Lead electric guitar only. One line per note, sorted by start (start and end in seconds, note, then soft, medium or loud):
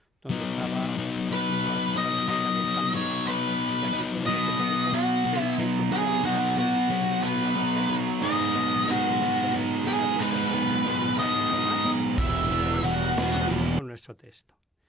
1.32 1.93 B4 medium
1.97 2.28 D#5 medium
2.29 2.95 D#5 medium
2.95 3.29 C#5 medium
3.27 3.98 B4 medium
4.26 4.94 D#5 medium
4.94 5.41 F#4 medium
5.41 5.55 E4 medium
5.92 6.25 G#4 medium
6.25 6.57 F#4 medium
6.58 7.26 F#4 medium
7.23 7.93 B4 medium
8.22 8.90 D#5 medium
8.90 9.51 F#4 medium
9.87 10.21 G#4 medium
10.19 11.15 B4 medium
11.19 11.89 D#5 medium
12.18 12.80 E5 medium
12.84 13.46 F#4 medium